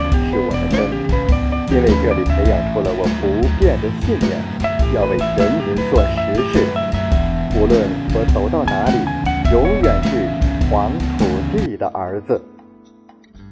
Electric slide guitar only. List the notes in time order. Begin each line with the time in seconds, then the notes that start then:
Already playing: D5
0.14 G4
0.33 B4
0.54 D5
0.74 D5
0.92 G4
1.13 B4
1.32 D5
1.52 D5
1.72 G4
1.92 B4
2.11 D5
2.30 E5
4.64 E5
4.82 G4
5.03 B4
5.21 E5
5.40 E5
5.60 G4
5.78 B4
5.98 E5
6.17 E5
6.38 G4
6.57 B4
6.76 E5
6.94 E5
8.68 G#5
8.86 F#5
9.07 G#5
9.26 F#5
9.45 E5
9.65 C#5
9.83 E5
10.03 E5